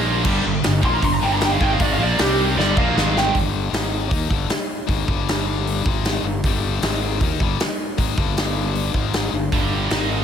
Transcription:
Already playing: A#1 A#2 F3 A#3
0.25 G1 G2 D3 G3, kick, crash
0.46 G1 G2 D3
0.64 G1 G2 D3, snare, open hi-hat
0.82 A#1 A#2 F3 A#3 C6, kick
0.94 A#5
1.02 G1 G2 D3 C6, kick, open hi-hat
1.14 A#5
1.21 G1 G2 D3 G3 G5
1.33 A#5
1.41 G5, snare, open hi-hat
1.52 F5
1.60 G#1 G#2 D#3 G#3 G5, kick
1.73 F5
1.78 G#1 G#2 D#3 G#3 D5, kick, open hi-hat
1.93 F5
1.99 A#1 A#2 F3 A#3 D5
2.18 C2 C3 G3 C4 G4, snare, open hi-hat
2.56 G1 G2 D3 G3 D5, snare
2.74 A#1 A#2 F3 A#3 F5, kick
2.94 G#1 G#2 D#3 G#3, snare
3.17 G5, snare
3.32 G1 G2 D3 G3, kick, open hi-hat
3.71 G#1 G#2 D#3 G#3, snare, open hi-hat
4.10 D#2 D#3 A#3 D#4, kick, open hi-hat
4.28 G1 G2 D3 G3, kick
4.48 muted distorted electric guitar stroke, muted fingered electric bass stroke, snare, open hi-hat
4.87 G#1 G#2 D#3 G#3, kick, open hi-hat
5.07 G1 G2 D3 G3, kick
5.28 snare, open hi-hat
5.67 open hi-hat
5.85 G#1 G#2 D#3 G#3, kick
6.05 snare, open hi-hat
6.23 G1 G2 D3
6.44 G1 G2 D3 G3, kick, open hi-hat
6.82 G#1 G#2 D#3 G#3, snare, open hi-hat
7.21 D#2 D#3 A#3 D#4, kick, open hi-hat
7.40 G1 G2 D3 G3, kick
7.60 muted distorted electric guitar stroke, muted fingered electric bass stroke, snare, open hi-hat
7.98 G#1 G#2 D#3 G#3, kick, open hi-hat
8.17 G1 G2 D3 G3, kick
8.37 snare, open hi-hat
8.75 open hi-hat
8.94 G#1 G#2 D#3 G#3, kick
9.13 snare, open hi-hat
9.32 G1 G2 D3
9.52 G1 G2 D3 G3, kick, open hi-hat
9.90 G#1 G#2 D#3 G#3, snare, open hi-hat

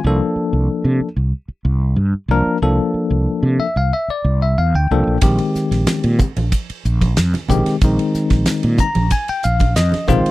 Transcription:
0.04 C2 F3 A#3 D4 A4
0.36 muted fretless electric bass stroke
0.53 C2
0.85 C3
1.00 muted fretless electric bass stroke
1.16 C2
1.48 muted fretless electric bass stroke
1.65 C2
1.96 G2
2.13 muted fretless electric bass stroke
2.28 C2 F3 A#3 D4 A#4
2.46 muted fretless electric bass stroke
2.62 C2 F3 A#3 D4 A4
2.94 muted fretless electric bass stroke
3.10 C2
3.43 C3
3.58 E5, muted fretless electric bass stroke
3.76 C2 F5
3.93 E5
4.08 D5, muted fretless electric bass stroke
4.25 C2
4.42 E5
4.58 E2 F5
4.74 D2 G5
4.91 C2 F3 A#3 D4 A4
5.07 A#1
5.21 A#1 D#3 G#3 C4 G4, kick, hi-hat pedal, ride
5.38 ride
5.55 muted fretless electric bass stroke, snare, hi-hat pedal
5.71 A#1, snare, ride
5.87 snare, hi-hat pedal, ride, high conga
6.04 A#2, ride
6.19 muted fretless electric bass stroke, kick, hi-hat pedal, low conga
6.36 A#1, ride, high conga
6.52 kick, hi-hat pedal, ride
6.70 muted fretless electric bass stroke, ride
6.85 A#1, hi-hat pedal
7.01 kick, ride, high conga
7.17 F2, snare, hi-hat pedal, ride
7.34 muted fretless electric bass stroke, snare, ride, high conga
7.48 A#1 D#3 G#3 C4 G4, kick, hi-hat pedal, low conga
7.66 muted fretless electric bass stroke, snare, ride
7.81 A#1 D#3 G#3 C4 D#4, kick, hi-hat pedal, ride
7.99 ride
8.14 muted fretless electric bass stroke, snare, hi-hat pedal
8.30 A#1, kick, snare, ride
8.46 snare, hi-hat pedal, ride, high conga
8.63 A#2, ride
8.78 A#5, muted fretless electric bass stroke, kick, hi-hat pedal, low conga
8.95 A#1, ride, high conga
9.10 G#5, kick, hi-hat pedal, ride
9.28 G5, muted fretless electric bass stroke, ride
9.43 A#1 F5, hi-hat pedal
9.60 kick, ride, high conga
9.76 F2 D#5, snare, hi-hat pedal, ride
9.92 muted fretless electric bass stroke, snare, ride, high conga
10.08 A#1 D#3 G#3 C4 F4 C5, kick, hi-hat pedal, low conga
10.26 ride

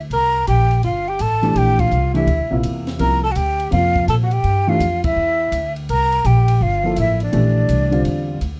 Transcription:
0.10 C2 A#4 A#5, ride
0.47 A#1 G4 G5, hi-hat pedal, ride
0.71 ride
0.83 G1 F4 F5, ride
1.08 G4 G5
1.19 A1 A4 A5, hi-hat pedal, ride
1.42 E3 A3 D4 G4, ride
1.55 A#1 G4 G5, ride
1.79 F4 F5, kick, ride
1.91 C2, hi-hat pedal
2.14 E3 A3 D4 E4 G4 E5, ride
2.27 D2, ride
2.39 C2
2.50 A#1 C3 A#3 E4 F4
2.63 E2, hi-hat pedal, ride
2.87 snare, ride
2.99 C2 C3 F3 A#3 E4 A#4 A#5, ride
3.24 A4 A5
3.31 F#4 F#5
3.35 D2 G4 G5, hi-hat pedal, ride
3.60 ride
3.71 F2 C3 F3 A#3 F4 F5, ride
3.96 kick
4.08 A#2 A4 A5, hi-hat pedal, ride
4.23 F#4 F#5
4.31 G4 G5, ride
4.44 G2, ride
4.67 E3 A3 D4 F4 G4 F5
4.80 F2, hi-hat pedal, ride
5.04 E4 E5, kick, ride
5.16 E2
5.52 D2, hi-hat pedal, ride
5.76 ride
5.89 C2 A#4 A#5, ride
6.12 ride
6.25 A#1 G4 G5, hi-hat pedal, ride
6.48 ride
6.61 G1 F4 F5
6.83 F3 A#3 E4 A4
6.96 A1 E4 E5, hi-hat pedal, ride
7.20 D4 D5, ride
7.32 A#1 E3 A3 D4 G4, ride
7.69 C2, hi-hat pedal, ride
7.91 D3 G3 C4 F4, ride
8.05 E2, ride
8.41 D2, hi-hat pedal, ride

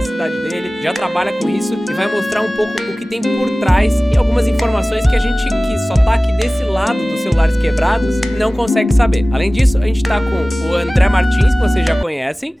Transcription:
Already playing: G3 A3 C4 E4
0.05 B4, closed hi-hat
0.50 A4, closed hi-hat
0.96 C5, finger snap, closed hi-hat
1.40 G#3 A#3 C#4 G#4, closed hi-hat
1.44 F4
1.64 closed hi-hat
1.87 C#5, closed hi-hat
2.32 closed hi-hat
2.78 A#4, finger snap, closed hi-hat
3.21 G#3 C4 C#4 C5, closed hi-hat
3.26 G4
3.67 B1 A3 B3 D4 D5, kick, closed hi-hat
3.71 F#4
4.13 B1, kick, closed hi-hat
4.35 A3 B3 C#4
4.39 A4
4.44 D4
4.59 E5, finger snap, closed hi-hat
4.82 A1
5.04 E1 F#5, kick, closed hi-hat
5.48 G3 B3 D4 E5, closed hi-hat
5.53 F#4
5.73 G2
5.96 B1 E5, kick, closed hi-hat
6.42 D5, finger snap, closed hi-hat
6.85 G3 A3 C4 C5, closed hi-hat
6.90 E4
7.32 A1 B4, kick, closed hi-hat
7.77 closed hi-hat
7.99 G3 B3 C4
8.03 G4
8.23 finger snap, closed hi-hat
8.67 G#3 C4 C#4, closed hi-hat
8.71 F4
8.91 A#1, kick
9.14 closed hi-hat
9.59 A#1, kick, closed hi-hat
10.05 A#4, finger snap, closed hi-hat
10.28 C#2
10.50 A#4, open hi-hat
10.90 G5
10.94 B1 A3 B3 D4 F#5, kick, closed hi-hat
10.99 F#4
11.41 B1, kick, closed hi-hat
11.62 A3 B3 D4
11.67 F#4
11.87 D5, finger snap, closed hi-hat

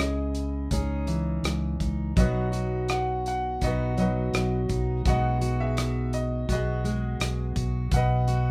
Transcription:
Already playing: C#2 C#3 E4 G#4
0.00 G#4 D#5, cross-stick
0.35 closed hi-hat
0.71 C#2 C#4 D#4 G#4, kick, closed hi-hat
1.07 E3, closed hi-hat
1.43 C#2, cross-stick, closed hi-hat
1.80 C#2 D#4, kick, closed hi-hat
2.16 B1 B2 F#3 B3 D#4 F#4 D#5, kick, closed hi-hat
2.20 F#4 B4
2.52 F#4, closed hi-hat
2.88 F#5, cross-stick, closed hi-hat
3.26 F#5, closed hi-hat
3.61 B1 B3 D#4 F#4 D#5, kick, closed hi-hat
3.66 F#4 B4
3.97 F#3 B4 D#5, closed hi-hat
4.01 F#4
4.33 B1, cross-stick, closed hi-hat
4.69 B1 D#4, kick, closed hi-hat
5.05 B1 B2 G#3 B3 F#4 F#5, kick, closed hi-hat
5.09 D#5
5.41 F#4, closed hi-hat
5.60 G#4 E5
5.77 cross-stick, closed hi-hat
6.13 D#5, closed hi-hat
6.49 B1 B3 F#4 D#5, kick, closed hi-hat
6.53 F#4 G#4
6.84 G#3, closed hi-hat
7.20 B1, cross-stick, closed hi-hat
7.56 B1 F#4, kick, closed hi-hat
7.91 B1 B2 F#5, kick, closed hi-hat
7.96 B4 D#5
8.28 F#4, closed hi-hat

